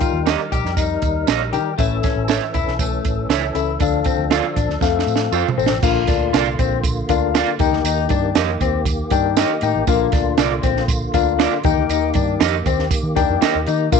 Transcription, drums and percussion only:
0.00 kick medium
0.00 closed hi-hat medium
0.00 tambourine soft
0.26 snare loud
0.26 closed hi-hat medium
0.26 tambourine medium
0.52 kick medium
0.52 closed hi-hat medium
0.52 tambourine soft
0.65 snare soft
0.77 kick medium
0.77 closed hi-hat medium
0.77 tambourine medium
1.02 kick medium
1.02 closed hi-hat medium
1.02 tambourine medium
1.27 snare loud
1.27 closed hi-hat medium
1.27 tambourine medium
1.53 closed hi-hat medium
1.53 tambourine medium
1.78 kick loud
1.78 closed hi-hat medium
1.78 tambourine loud
2.03 kick medium
2.03 snare soft
2.03 closed hi-hat medium
2.03 tambourine medium
2.28 snare loud
2.28 closed hi-hat medium
2.28 tambourine medium
2.54 kick medium
2.54 closed hi-hat medium
2.54 tambourine medium
2.68 snare soft
2.79 kick medium
2.79 closed hi-hat medium
2.79 tambourine medium
3.05 kick medium
3.05 closed hi-hat medium
3.05 tambourine medium
3.30 snare loud
3.30 closed hi-hat medium
3.30 tambourine medium
3.55 closed hi-hat medium
3.55 tambourine soft
3.80 kick loud
3.80 closed hi-hat medium
3.80 tambourine medium
4.04 kick medium
4.04 closed hi-hat medium
4.04 tambourine medium
4.31 snare loud
4.31 closed hi-hat medium
4.31 tambourine medium
4.56 kick medium
4.56 closed hi-hat medium
4.56 tambourine medium
4.70 snare soft
4.81 kick medium
4.81 snare medium
4.81 tambourine medium
4.99 snare medium
5.08 tambourine medium
5.16 snare medium
5.32 tambourine medium
5.49 floor tom medium
5.59 tambourine soft
5.66 snare medium
5.82 kick loud
5.82 crash medium
5.82 tambourine loud
6.07 kick loud
6.07 snare soft
6.07 closed hi-hat medium
6.07 tambourine medium
6.34 snare loud
6.34 closed hi-hat medium
6.34 tambourine medium
6.59 kick medium
6.59 closed hi-hat medium
6.59 tambourine medium
6.84 kick medium
6.84 closed hi-hat medium
6.84 tambourine medium
7.09 kick medium
7.09 closed hi-hat medium
7.09 tambourine medium
7.35 snare loud
7.35 closed hi-hat medium
7.35 tambourine medium
7.59 kick loud
7.59 closed hi-hat medium
7.59 tambourine medium
7.73 snare soft
7.85 closed hi-hat medium
7.85 tambourine loud
8.09 kick medium
8.09 closed hi-hat medium
8.09 tambourine medium
8.35 snare loud
8.35 closed hi-hat medium
8.35 tambourine medium
8.61 kick medium
8.61 closed hi-hat medium
8.61 tambourine medium
8.86 kick loud
8.86 closed hi-hat medium
8.86 tambourine medium
9.10 kick medium
9.10 closed hi-hat medium
9.10 tambourine medium
9.37 snare loud
9.37 closed hi-hat medium
9.37 tambourine medium
9.61 closed hi-hat medium
9.61 tambourine medium
9.87 kick loud
9.87 closed hi-hat medium
9.87 tambourine loud
10.12 kick loud
10.12 snare soft
10.12 closed hi-hat medium
10.12 tambourine medium
10.38 snare loud
10.38 closed hi-hat medium
10.38 tambourine medium
10.63 kick medium
10.63 closed hi-hat medium
10.63 tambourine medium
10.77 snare soft
10.88 kick loud
10.88 closed hi-hat loud
10.88 tambourine medium
11.14 kick medium
11.14 closed hi-hat medium
11.14 tambourine medium
11.39 snare loud
11.39 closed hi-hat medium
11.39 tambourine loud
11.63 kick loud
11.63 closed hi-hat medium
11.63 tambourine medium
11.89 closed hi-hat medium
11.89 tambourine loud
12.14 kick loud
12.14 closed hi-hat medium
12.14 tambourine medium
12.40 snare loud
12.40 closed hi-hat medium
12.40 tambourine medium
12.66 kick medium
12.66 closed hi-hat medium
12.66 tambourine medium
12.79 snare soft
12.91 kick loud
12.91 closed hi-hat medium
12.91 tambourine medium
13.16 kick medium
13.16 closed hi-hat medium
13.16 tambourine medium
13.42 snare loud
13.42 closed hi-hat medium
13.42 tambourine medium
13.66 closed hi-hat medium
13.66 tambourine medium
13.92 kick loud
13.92 closed hi-hat medium
13.92 tambourine loud

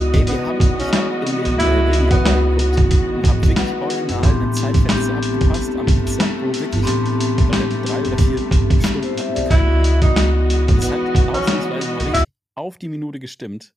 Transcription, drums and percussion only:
0.14 kick loud
0.14 closed hi-hat soft
0.27 closed hi-hat medium
0.60 kick loud
0.60 closed hi-hat medium
0.80 closed hi-hat soft
0.93 snare loud
0.93 closed hi-hat loud
1.27 closed hi-hat medium
1.45 closed hi-hat medium
1.60 closed hi-hat medium
1.93 closed hi-hat medium
2.11 kick medium
2.11 closed hi-hat medium
2.26 snare loud
2.26 closed hi-hat loud
2.59 closed hi-hat medium
2.77 kick loud
2.77 closed hi-hat soft
2.91 kick medium
2.91 closed hi-hat medium
3.24 kick loud
3.24 closed hi-hat medium
3.43 kick loud
3.43 closed hi-hat soft
3.56 snare loud
3.56 closed hi-hat loud
3.90 closed hi-hat medium
4.09 closed hi-hat medium
4.23 kick loud
4.23 closed hi-hat medium
4.57 closed hi-hat medium
4.74 kick medium
4.74 closed hi-hat medium
4.89 snare loud
4.89 closed hi-hat loud
5.23 closed hi-hat medium
5.41 kick loud
5.41 closed hi-hat medium
5.54 closed hi-hat medium
5.87 kick loud
5.87 closed hi-hat medium
6.07 closed hi-hat soft
6.20 snare loud
6.20 closed hi-hat loud
6.54 closed hi-hat medium
6.73 closed hi-hat medium
6.87 closed hi-hat medium
7.06 closed hi-hat soft
7.20 closed hi-hat medium
7.38 kick medium
7.38 closed hi-hat medium
7.53 snare loud
7.53 closed hi-hat loud
7.71 closed hi-hat soft
7.86 closed hi-hat medium
8.05 closed hi-hat soft
8.18 kick loud
8.18 closed hi-hat medium
8.37 closed hi-hat soft
8.51 kick loud
8.51 closed hi-hat medium
8.70 kick loud
8.70 closed hi-hat soft
8.84 snare loud
8.84 closed hi-hat loud
9.03 closed hi-hat soft
9.18 closed hi-hat medium
9.36 closed hi-hat medium
9.50 kick loud
9.50 closed hi-hat medium
9.84 closed hi-hat medium
10.02 kick medium
10.02 closed hi-hat medium
10.16 snare loud
10.16 closed hi-hat loud
10.50 closed hi-hat medium
10.68 kick loud
10.68 closed hi-hat medium
10.82 closed hi-hat medium
11.15 kick loud
11.15 closed hi-hat medium
11.34 closed hi-hat soft
11.47 snare loud
11.47 closed hi-hat loud
11.81 closed hi-hat medium
12.00 closed hi-hat medium
12.15 closed hi-hat loud

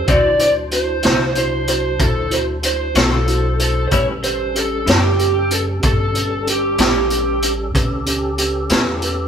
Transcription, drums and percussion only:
0.08 kick medium
0.08 closed hi-hat medium
0.39 closed hi-hat soft
0.71 closed hi-hat soft
1.03 snare medium
1.03 closed hi-hat medium
1.35 closed hi-hat medium
1.67 closed hi-hat medium
1.99 kick medium
1.99 closed hi-hat medium
2.31 closed hi-hat medium
2.63 closed hi-hat medium
2.95 snare medium
2.95 closed hi-hat medium
3.28 closed hi-hat soft
3.59 closed hi-hat soft
3.91 kick medium
3.91 closed hi-hat medium
4.23 closed hi-hat soft
4.55 closed hi-hat soft
4.87 snare medium
4.87 closed hi-hat medium
5.19 closed hi-hat soft
5.51 closed hi-hat soft
5.83 kick medium
5.83 closed hi-hat medium
6.15 closed hi-hat soft
6.47 closed hi-hat soft
6.78 snare medium
6.78 closed hi-hat medium
7.10 closed hi-hat medium
7.42 closed hi-hat medium
7.75 kick medium
7.75 closed hi-hat medium
8.06 closed hi-hat medium
8.38 closed hi-hat soft
8.69 snare medium
8.69 closed hi-hat medium
9.02 closed hi-hat medium

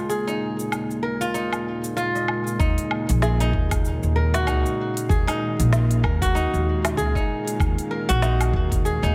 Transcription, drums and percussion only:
0.10 shaker soft
0.28 shaker soft
0.59 shaker medium
0.72 low woodblock medium
0.72 shaker soft
0.91 shaker soft
1.21 shaker medium
1.35 shaker soft
1.53 low woodblock medium
1.53 shaker soft
1.84 shaker medium
1.97 shaker soft
2.16 shaker soft
2.28 low woodblock medium
2.47 shaker medium
2.60 kick loud
2.60 shaker medium
2.78 open hi-hat soft
2.78 shaker soft
2.91 low woodblock medium
3.09 open hi-hat medium
3.09 shaker medium
3.22 snare medium
3.22 shaker medium
3.40 open hi-hat soft
3.40 shaker soft
3.53 kick medium
3.71 kick loud
3.71 open hi-hat medium
3.71 low woodblock medium
3.71 shaker medium
3.85 shaker medium
4.03 shaker soft
4.34 snare medium
4.34 open hi-hat medium
4.34 shaker medium
4.47 low woodblock medium
4.47 shaker medium
4.66 shaker soft
4.97 open hi-hat medium
4.97 shaker medium
5.10 kick loud
5.10 shaker medium
5.28 open hi-hat soft
5.28 low woodblock medium
5.28 shaker soft
5.60 open hi-hat medium
5.60 shaker medium
5.73 snare medium
5.73 shaker medium
5.91 open hi-hat soft
5.91 shaker soft
6.04 kick medium
6.04 low woodblock medium
6.22 kick loud
6.22 open hi-hat medium
6.22 shaker medium
6.36 shaker medium
6.54 shaker soft
6.85 snare medium
6.85 open hi-hat medium
6.85 low woodblock medium
6.85 shaker medium
6.98 shaker medium
7.15 kick medium
7.15 shaker soft
7.48 open hi-hat medium
7.48 shaker medium
7.60 kick loud
7.60 low woodblock medium
7.60 shaker medium
7.79 open hi-hat soft
7.79 shaker soft
8.09 open hi-hat medium
8.09 shaker medium
8.22 snare medium
8.22 shaker medium
8.41 open hi-hat soft
8.41 low woodblock medium
8.41 shaker soft
8.53 kick medium
8.72 kick loud
8.72 open hi-hat medium
8.72 shaker medium
8.86 shaker medium
9.04 shaker soft

